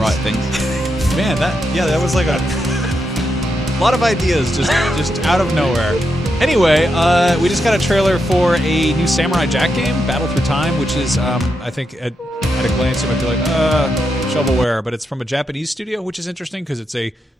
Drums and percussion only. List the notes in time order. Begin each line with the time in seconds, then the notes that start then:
0.07 kick, ride
0.34 ride
0.60 ride
0.85 ride
1.10 snare, ride
1.37 ride
1.62 ride
1.88 ride
2.13 kick, ride
2.39 ride
2.65 ride
2.91 kick, ride
3.16 snare, ride
3.43 ride
3.68 ride
3.94 ride
4.20 kick, ride
4.47 ride
4.72 ride
4.98 ride
5.24 snare, ride
5.50 ride
5.75 ride
6.01 ride
6.26 kick, ride
6.51 ride
6.76 ride
7.02 ride
7.28 snare, ride
7.54 ride
7.80 ride
8.05 ride
8.32 kick, ride
8.57 ride
8.83 ride
9.09 ride
9.33 snare, ride
9.60 ride
9.85 ride
10.12 snare, ride
10.37 kick, ride
10.63 ride
10.89 ride
11.14 kick, ride
11.41 kick, clap
12.43 kick, crash, ride
12.69 kick, ride
12.82 kick
12.94 ride
13.20 ride
13.45 snare, ride
13.71 kick, ride
13.97 ride
14.22 ride
14.47 kick, ride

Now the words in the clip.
write things. Man, that yeah, that was like a lot of ideas just just out of nowhere. Anyway, uh, we just got a trailer for a new Samurai Jack game, Battle Through Time, which is um, I think at at a glance you might be like, uh, shovelware, but it's from a Japanese studio, which is interesting because it's a